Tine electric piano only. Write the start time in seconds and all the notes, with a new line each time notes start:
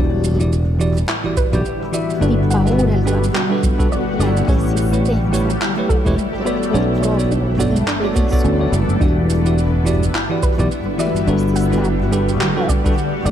Already playing: E3 E4 F#4 G4 D5
0.39 E3 E4 F#4 G4 D5
0.79 E3 E4 F#4 G4 D5
1.24 E3 E4 F#4 G4 D5
1.52 E3 E4 F#4 G4 D5
1.92 E3 E4 F#4 G4 E5
2.20 G3 D4 F#4 A4 B4
2.65 G3 D4 F#4 A4 B4
3.05 G3 D4 F#4 A4 B4
3.50 G3 D4 F#4 A4 B4
3.78 G3 D4 F#4 A4 B4
4.18 G3 D4 F#4 A4 D5
4.47 A3 E4 G4 B4 C#5
4.91 A3 E4 G4 B4 C#5
5.32 A3 E4 G4 B4 C#5
5.77 A3 E4 G4 B4 C#5
6.05 A3 E4 G4 B4 C#5
6.45 B3 F#4 A4 C#5 D5
6.73 B3 F#4 A4 C#5 D5
7.17 B3 F#4 A4 C#5 D5
7.58 B3 F#4 A4 C#5 D5
8.02 B3 F#4 A4 C#5 D5
8.15 B3 F#4 A4 C#5 D5
8.31 B3 F#4 A4 C#5 D5
8.59 B3 F#4 A4 C#5 D5
9.00 E3 E4 F#4 G4 D5
9.45 E3 E4 F#4 G4 D5
9.84 E3 E4 F#4 G4 D5
10.29 E3 E4 F#4 G4 D5
10.58 E3 E4 F#4 G4 D5
10.98 E3 E4 F#4 G4 E5
11.26 G3 D4 F#4 A4 B4
11.70 G3 D4 F#4 A4 B4
12.11 G3 D4 F#4 A4 B4
12.56 G3 D4 F#4 A4 B4
12.84 G3 D4 F#4 A4 B4
13.24 G3 D4 F#4 A4 D5